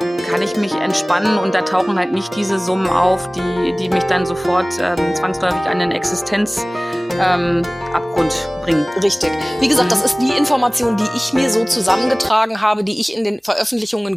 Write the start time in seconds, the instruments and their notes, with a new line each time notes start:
Already playing: kora C4 F4 A4 D5
0.00 kora F3, steel-string acoustic guitar F4
0.18 steel-string acoustic guitar A4, kora C5
0.32 kora F4, steel-string acoustic guitar D5
0.37 steel-string acoustic guitar C5
0.46 steel-string acoustic guitar F5
0.54 steel-string acoustic guitar D#5
0.71 kora D#3 D#4
0.89 kora G4, steel-string acoustic guitar D5
1.08 steel-string acoustic guitar C5
1.24 kora A#3 D#4, steel-string acoustic guitar A#4
1.43 kora C5
1.60 kora D#4
1.78 steel-string acoustic guitar F4, kora D5
1.96 kora G5
2.14 kora A#2
2.31 steel-string acoustic guitar C5, kora F5
2.49 kora A#3
2.67 steel-string acoustic guitar A#4
2.85 upright bass F1, kora F3 C5, steel-string acoustic guitar C5
3.03 kora G4
3.20 upright bass C2
3.38 upright bass F1, kora F4, steel-string acoustic guitar A4
3.56 kora A#4
3.73 upright bass C2
3.84 steel-string acoustic guitar A4
3.91 upright bass F1, kora C4 A4, steel-string acoustic guitar G4
4.09 kora G4
4.44 upright bass F2, kora F4, steel-string acoustic guitar F4
4.62 kora A#4
4.79 steel-string acoustic guitar F4
4.97 upright bass D#2, kora D#3 A#4, steel-string acoustic guitar A#4
5.15 kora F4
5.33 upright bass A#1
5.50 upright bass D#2, kora D#4, steel-string acoustic guitar G4
5.68 kora A4
5.86 upright bass A#1
6.03 upright bass A#1, kora A#2 D5
6.22 kora C5
6.57 upright bass A#2, kora A#3, steel-string acoustic guitar F4
6.75 kora D#5
6.93 steel-string acoustic guitar F4
7.10 upright bass F1, kora F3 C5, steel-string acoustic guitar C5
7.28 kora G4
7.45 upright bass C2
7.63 upright bass F1, kora F4, steel-string acoustic guitar A4
7.81 kora A#3
7.98 upright bass C2
8.16 upright bass F1, kora C4 A4, steel-string acoustic guitar C5
8.35 steel-string acoustic guitar D5
8.69 upright bass F2, kora F4, steel-string acoustic guitar C5
8.87 kora A#4
9.22 upright bass D#2, kora D#3 A#4, steel-string acoustic guitar A#4
9.40 kora F4, steel-string acoustic guitar A4
9.58 upright bass A#1, steel-string acoustic guitar G4
9.75 upright bass D#2, kora D#4, steel-string acoustic guitar G4
9.94 kora A4
10.12 upright bass A#1
10.29 upright bass A#1, kora A#2 D5
10.46 kora C5
10.82 upright bass A#2, kora A#3
11.00 kora D#5
11.35 upright bass F2, kora F3 A4
11.53 kora A4
11.72 steel-string acoustic guitar D#4
11.88 upright bass F2, kora C4 A4, steel-string acoustic guitar F4
12.07 kora D5
12.24 upright bass F2, kora F4, steel-string acoustic guitar G4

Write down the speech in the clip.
kann ich mich entspannen und da tauchen halt nicht diese Summen auf, die, die mich dann sofort ähm, zwangsläufig an den Existenz ähm, Abgrund bringen. Richtig. Wie gesagt, mhm. das ist die Information, die ich mir so zusammengetragen habe, die ich in den Veröffentlichungen